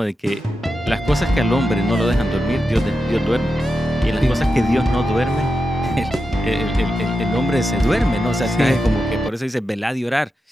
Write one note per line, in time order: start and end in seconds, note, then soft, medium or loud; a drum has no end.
0.26 snare medium
0.45 high tom medium
0.64 1.87 F5 medium
0.64 mid tom medium
0.87 floor tom loud
1.07 1.27 D1 medium
1.07 1.27 D2 medium
1.07 1.28 A2 medium
1.07 kick loud
1.07 open hi-hat medium
1.28 2.09 A#1 medium
1.28 2.11 A#2 medium
1.28 2.11 F3 loud
1.28 2.11 A#3 loud
1.28 kick medium
1.89 2.71 D5 medium
1.89 open hi-hat medium
2.12 2.52 D1 medium
2.12 2.53 D2 medium
2.12 2.53 A2 loud
2.12 2.53 D3 medium
2.12 kick loud
2.54 2.74 D1 medium
2.54 2.75 D2 medium
2.54 2.76 A2 medium
2.75 3.98 D#1 medium
2.75 4.00 D#2 medium
2.75 4.01 A#2 medium
2.75 4.01 D#3 medium
2.75 3.17 C5 medium
2.75 kick loud
2.75 snare loud
2.75 open hi-hat medium
3.18 3.59 C5 medium
3.59 4.40 D5 medium
3.59 open hi-hat medium
4.02 4.21 D1 medium
4.02 4.22 D2 medium
4.02 4.22 A2 loud
4.02 kick loud
4.22 4.82 D#1 medium
4.22 4.85 D#2 medium
4.22 4.85 A#2 medium
4.22 4.85 D#3 medium
4.22 kick loud
4.42 6.07 G5 loud
4.42 kick loud
4.42 open hi-hat medium
4.86 5.87 F1 loud
4.86 5.90 F2 medium
4.86 5.90 C3 medium
4.86 5.90 F3 medium
4.86 kick loud
5.28 open hi-hat medium
5.91 6.30 D1 medium
5.91 6.24 D2 medium
5.91 6.25 A2 medium
6.11 7.34 F5 loud
6.11 snare loud
6.11 open hi-hat medium
6.32 6.72 G1 medium
6.32 6.73 G2 medium
6.32 6.74 D3 medium
6.32 6.74 G3 medium
6.32 kick loud
6.75 7.76 A#1 medium
6.75 7.79 A#2 medium
6.75 7.79 F3 loud
6.75 7.79 A#3 medium
6.75 kick loud
6.96 open hi-hat soft
7.36 8.67 F5 medium
7.80 8.00 D1 medium
7.80 8.01 D2 medium
7.80 8.01 A2 loud
7.80 kick loud
7.80 open hi-hat medium
8.01 8.81 A#1 medium
8.01 8.84 A#2 medium
8.01 8.84 F3 loud
8.01 8.84 A#3 loud
8.01 kick loud
8.63 9.29 D5 medium
8.63 open hi-hat medium
8.85 9.25 D1 medium
8.85 9.26 D2 medium
8.85 9.26 A2 loud
8.85 9.26 D3 loud
8.85 kick loud